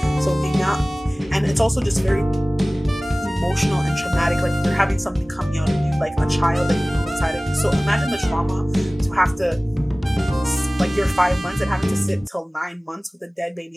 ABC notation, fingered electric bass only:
X:1
M:4/4
L:1/16
Q:1/4=117
K:Gm
V:1 name="Fingered electric bass" clef=bass
D,,8 z2 D,,2 C,,2 A,,,2 | G,,,8 z2 G,,,2 D,,3 z | G,,,8 z2 G,,,2 D,,3 z | G,,,8 z2 G,,,2 D,,3 z |
G,,,8 z2 A,,,2 B,,,2 C,,2 | C,,8 z2 C,,2 G,,3 z |]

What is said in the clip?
So the amount, and it's also just very emotional and traumatic. Like you're having something coming out of you, like a child that you grew inside of you. So imagine the trauma to have to, like you're five months and having to sit till nine months with a dead baby